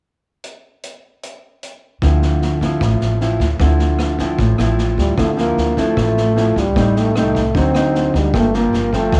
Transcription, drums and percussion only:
0.44 closed hi-hat soft
0.83 closed hi-hat soft
1.23 closed hi-hat soft
1.63 closed hi-hat soft
2.02 kick soft
2.02 cross-stick soft
2.02 snare soft
2.22 snare soft
2.42 snare soft
2.61 kick soft
2.61 snare soft
2.81 kick medium
2.81 cross-stick soft
2.81 snare soft
3.01 snare soft
3.21 snare soft
3.40 kick soft
3.40 snare soft
3.59 kick medium
3.59 cross-stick soft
3.59 snare soft
3.79 snare soft
3.99 cross-stick soft
3.99 snare soft
4.18 kick soft
4.18 snare soft
4.38 kick medium
4.38 snare soft
4.58 cross-stick soft
4.58 snare soft
4.78 snare soft
4.98 kick soft
4.98 snare soft
5.18 kick soft
5.18 cross-stick medium
5.18 snare soft
5.38 snare soft
5.57 snare soft
5.77 kick soft
5.77 snare soft
5.97 kick soft
5.97 cross-stick medium
5.97 snare soft
6.17 snare soft
6.36 snare soft
6.56 kick soft
6.56 snare soft
6.76 kick medium
6.76 cross-stick medium
6.76 snare soft
6.96 snare soft
7.16 cross-stick soft
7.16 snare soft
7.35 kick soft
7.35 snare soft
7.55 kick medium
7.55 snare soft
7.75 cross-stick medium
7.75 snare soft
7.95 snare soft
8.14 kick soft
8.14 snare soft
8.34 kick medium
8.34 cross-stick medium
8.34 snare soft
8.54 snare soft
8.73 snare soft
8.93 kick soft
8.93 snare soft
9.12 kick soft
9.12 cross-stick medium
9.12 snare soft

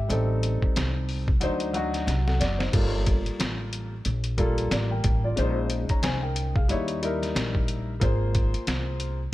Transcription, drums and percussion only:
0.10 closed hi-hat medium
0.43 closed hi-hat medium
0.62 kick medium
0.76 snare loud
0.76 closed hi-hat medium
1.09 open hi-hat medium
1.28 kick loud
1.41 closed hi-hat medium
1.60 closed hi-hat medium
1.74 closed hi-hat medium
1.94 snare soft
1.94 closed hi-hat medium
2.08 snare medium
2.08 closed hi-hat medium
2.28 snare medium
2.41 snare medium
2.41 closed hi-hat medium
2.60 snare medium
2.73 kick loud
2.73 closed hi-hat medium
2.73 crash medium
3.06 kick medium
3.06 closed hi-hat medium
3.26 closed hi-hat soft
3.40 snare loud
3.40 closed hi-hat medium
3.73 closed hi-hat medium
4.05 closed hi-hat medium
4.24 closed hi-hat medium
4.38 kick medium
4.38 closed hi-hat medium
4.58 closed hi-hat medium
4.71 snare loud
4.71 closed hi-hat medium
5.04 kick loud
5.04 closed hi-hat medium
5.37 closed hi-hat medium
5.70 closed hi-hat medium
5.89 kick medium
5.89 closed hi-hat soft
6.03 snare loud
6.03 closed hi-hat medium
6.36 closed hi-hat medium
6.56 kick loud
6.69 closed hi-hat medium
6.88 closed hi-hat medium
7.03 closed hi-hat medium
7.23 snare soft
7.23 closed hi-hat medium
7.36 snare loud
7.36 closed hi-hat medium
7.55 kick medium
7.68 closed hi-hat medium
8.01 kick loud
8.01 closed hi-hat medium
8.35 kick loud
8.35 closed hi-hat medium
8.54 closed hi-hat soft
8.67 snare loud
8.67 closed hi-hat medium
9.00 closed hi-hat medium

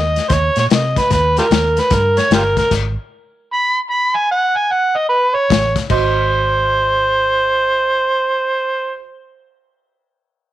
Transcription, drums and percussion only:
0.16 snare soft
0.16 closed hi-hat medium
0.30 kick loud
0.30 snare soft
0.30 closed hi-hat medium
0.56 snare soft
0.56 closed hi-hat medium
0.70 snare loud
0.70 closed hi-hat medium
0.96 kick medium
0.96 snare soft
0.96 closed hi-hat medium
1.10 kick medium
1.10 snare soft
1.10 closed hi-hat medium
1.37 snare soft
1.37 closed hi-hat medium
1.51 snare loud
1.51 closed hi-hat medium
1.77 snare soft
1.77 closed hi-hat medium
1.90 kick loud
1.90 snare soft
1.90 closed hi-hat medium
2.17 snare soft
2.17 closed hi-hat medium
2.31 snare loud
2.31 closed hi-hat medium
2.57 kick medium
2.57 snare soft
2.57 closed hi-hat medium
2.71 kick loud
2.71 snare soft
2.71 closed hi-hat medium
2.71 crash medium
5.50 kick medium
5.50 snare loud
5.50 closed hi-hat medium
5.76 kick medium
5.76 snare soft
5.76 closed hi-hat medium
5.90 kick medium
5.90 crash medium

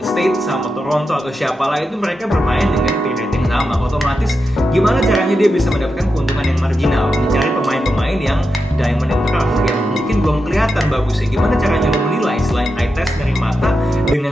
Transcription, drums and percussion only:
0.06 shaker soft
0.22 shaker soft
0.35 shaker medium
0.50 shaker soft
0.63 shaker soft
0.91 shaker medium
1.07 shaker soft
1.19 shaker soft
1.35 shaker soft
1.48 shaker medium
1.64 shaker soft
1.76 shaker soft
2.04 shaker medium
2.20 shaker soft
2.32 kick loud
2.32 shaker soft
2.61 shaker medium
2.77 shaker soft
2.88 finger snap loud
2.88 claves medium
2.88 shaker soft
3.17 shaker medium
3.33 shaker soft
3.45 kick loud
3.45 shaker soft
3.60 claves medium
3.73 kick loud
3.73 shaker medium
3.89 shaker soft
4.01 finger snap loud
4.01 shaker soft
4.29 claves medium
4.29 shaker medium
4.46 shaker soft
4.58 kick loud
4.58 shaker soft
4.87 shaker medium
5.03 claves medium
5.03 shaker soft
5.15 finger snap loud
5.15 shaker soft
5.44 shaker medium
5.60 shaker soft
5.71 kick loud
5.71 claves medium
5.71 shaker soft
6.00 kick medium
6.00 shaker medium
6.16 shaker soft
6.29 finger snap loud
6.29 shaker soft
6.44 claves medium
6.57 shaker medium
6.73 shaker soft
6.85 kick loud
6.85 shaker soft
7.13 claves medium
7.13 shaker medium
7.30 shaker soft
7.42 finger snap loud
7.42 shaker soft
7.70 shaker medium
7.86 claves medium
7.86 shaker soft
7.98 kick loud
7.98 shaker soft
8.26 kick loud
8.26 shaker medium
8.43 shaker soft
8.55 finger snap loud
8.55 claves medium
8.55 shaker soft
8.84 shaker medium
9.00 shaker medium
9.11 kick loud
9.11 shaker soft
9.28 claves medium
9.40 shaker medium
9.56 shaker soft
9.68 finger snap loud
9.68 shaker soft
9.96 claves medium
9.96 shaker medium
10.13 shaker soft
10.24 kick loud
10.24 shaker soft
10.53 kick medium
10.53 shaker medium
10.69 claves medium
10.69 shaker soft
10.81 finger snap loud
10.81 shaker soft
11.10 shaker medium
11.26 shaker soft
11.37 kick loud
11.37 shaker soft
11.66 shaker medium
11.82 shaker soft
11.93 finger snap medium
11.93 claves medium
11.93 shaker soft
12.23 shaker medium
12.39 shaker soft
12.51 kick loud
12.51 shaker soft
12.66 claves medium
12.79 kick loud
12.79 shaker medium
12.95 shaker soft
13.07 finger snap loud
13.07 shaker soft
13.36 claves medium
13.36 shaker medium
13.52 shaker soft
13.64 kick loud
13.64 shaker soft
13.92 shaker medium
14.08 claves medium
14.08 shaker soft

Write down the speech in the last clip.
State sama Toronto atau siapa lah itu mereka bermain dengan pay rate yang sama. Otomatis gimana caranya dia bisa mendapatkan keuntungan yang marginal, mencari pemain-pemain yang diamond in the rough yang mungkin belum kelihatan bagusnya. Gimana caranya lo menilai selain eye test dari mata dengan